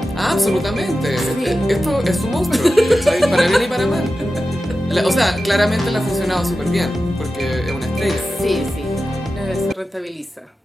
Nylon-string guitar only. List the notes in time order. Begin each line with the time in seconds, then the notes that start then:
0.31 G3
0.47 C4
0.75 G3
0.89 C4
1.17 C3
1.46 F4
1.62 G3
1.75 D#3
2.04 F3
2.33 F3
3.35 G#3
3.77 G3
3.92 C4
4.22 G#3
4.35 C4
4.93 G3
5.09 C4
5.38 G#3
5.50 C4
5.79 C3
6.08 G3
6.36 F3
6.66 F3
6.94 F3
7.97 G3
8.39 G3
8.55 C4
8.84 G3
8.97 C4
9.54 G3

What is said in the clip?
Ah, absolutamente. Sí. E- Esto es su monstruo, ¿cachai? Para bien y para mal. La- o sea, claramente le ha funcionado súper bien, porque es una estrella, ¿cachai? Sí, sí, eh, se rentabiliza.